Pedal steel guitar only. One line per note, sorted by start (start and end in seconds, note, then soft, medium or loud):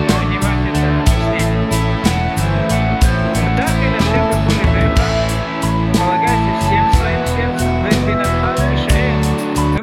0.09 0.41 D5 loud
2.06 2.37 F#5 loud
2.38 2.69 C5 medium
2.72 3.02 F#5 loud
3.04 3.35 C5 loud
3.36 3.67 F#5 medium
3.70 4.01 C5 medium
4.01 4.32 A4 loud
4.68 5.60 E5 loud
5.63 5.97 B5 medium
5.98 6.64 A5 loud
6.66 6.97 A5 medium
6.96 7.61 F#5 loud
7.62 7.91 F#5 medium
7.97 8.62 E5 medium
8.60 9.60 D5 medium
9.58 9.78 B5 medium